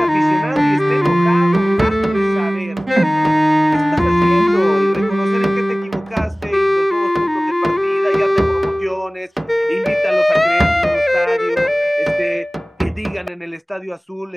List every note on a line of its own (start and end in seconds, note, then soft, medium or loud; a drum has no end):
0.07 0.58 D#3 medium
0.07 0.42 D#4 medium
0.31 darbuka ka soft
0.55 1.06 D3 medium
0.55 0.80 D4 medium
0.55 darbuka tek medium
0.55 frame drum medium
0.79 1.03 G4 medium
1.02 1.56 F3 medium
1.02 1.55 F4 medium
1.02 darbuka tek medium
1.02 frame drum medium
1.42 darbuka ka soft
1.53 1.78 G3 medium
1.53 1.80 G4 medium
1.53 darbuka tek medium
1.53 frame drum medium
1.78 1.89 A3 medium
1.78 1.90 A4 loud
1.78 darbuka dum medium
1.78 frame drum medium
1.91 2.17 A3 medium
1.91 2.13 A4 medium
2.03 darbuka tek medium
2.03 frame drum medium
2.14 2.63 G3 medium
2.14 2.59 G4 medium
2.52 darbuka ka soft
2.77 darbuka tek medium
2.77 frame drum medium
2.87 3.01 C4 medium
2.87 3.05 C5 medium
3.00 3.97 D#3 medium
3.00 3.76 D#4 loud
3.25 darbuka tek medium
3.25 frame drum medium
3.63 darbuka ka soft
3.72 4.00 D4 medium
3.72 darbuka tek medium
3.72 frame drum medium
3.97 4.41 F3 medium
3.97 4.49 F4 loud
3.97 frame drum medium
3.97 darbuka dum loud
4.22 darbuka tek medium
4.22 frame drum medium
4.40 4.48 A3 medium
4.47 4.96 G3 medium
4.47 4.94 G4 medium
4.95 5.09 G3 medium
4.95 5.04 G4 medium
4.95 darbuka tek medium
4.95 frame drum medium
5.02 5.11 A4 medium
5.09 5.89 G3 medium
5.09 5.94 G4 medium
5.44 darbuka tek medium
5.44 frame drum medium
5.69 darbuka tek medium
5.82 darbuka ka medium
5.93 darbuka tek medium
5.93 frame drum medium
6.06 darbuka ka medium
6.17 frame drum medium
6.17 darbuka dum medium
6.42 darbuka tek medium
6.42 frame drum medium
6.52 6.93 G4 medium
6.91 7.29 F4 medium
7.16 darbuka tek medium
7.16 frame drum medium
7.27 7.53 D#4 medium
7.51 7.79 F4 medium
7.65 darbuka tek medium
7.65 frame drum medium
7.78 9.13 G4 medium
8.02 darbuka ka soft
8.14 darbuka tek medium
8.14 frame drum medium
8.38 frame drum medium
8.38 darbuka dum loud
8.63 darbuka tek medium
8.63 frame drum medium
9.37 darbuka tek medium
9.37 frame drum medium
9.49 9.86 A#4 medium
9.85 10.11 D5 medium
9.85 darbuka tek medium
9.85 frame drum medium
10.09 10.35 D#5 medium
10.23 darbuka ka soft
10.33 10.85 F5 loud
10.33 darbuka tek medium
10.33 frame drum medium
10.59 darbuka dum loud
10.59 frame drum loud
10.83 10.96 D#5 medium
10.83 darbuka tek medium
10.83 frame drum medium
10.95 11.09 D5 medium
11.07 11.26 C5 medium
11.26 11.37 A#4 medium
11.38 11.51 A4 medium
11.49 11.55 A#4 medium
11.56 11.69 C5 medium
11.56 darbuka tek medium
11.56 frame drum medium
11.68 12.49 D5 medium
12.06 darbuka tek medium
12.06 frame drum medium
12.44 darbuka ka soft
12.54 darbuka tek medium
12.54 frame drum medium
12.80 darbuka dum medium
12.80 frame drum medium
13.05 darbuka tek medium
13.05 frame drum medium